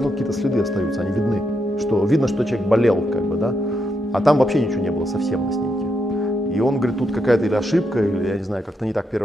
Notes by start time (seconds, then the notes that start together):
Already playing: G#3 C#5
0.20 A3
0.37 G#3
0.52 C#5
0.85 C#4
1.16 G#4
1.32 G#3
1.49 G#3
1.81 G#4
2.13 C#4
2.28 G#3
2.44 G#4
2.75 C4
3.08 G#4
3.24 G#3
3.41 G#3
3.72 G#4
4.04 G#3
4.19 G#3
4.36 G#4
4.68 C4
5.00 G#4
5.14 G#3 C4
5.49 G#4
5.81 G#3
6.11 G#3 G#4
6.46 C4
6.60 G#4
6.93 C#4
7.08 G#3
7.25 A4
7.40 C#4
7.72 C#5
8.02 G#3 C#4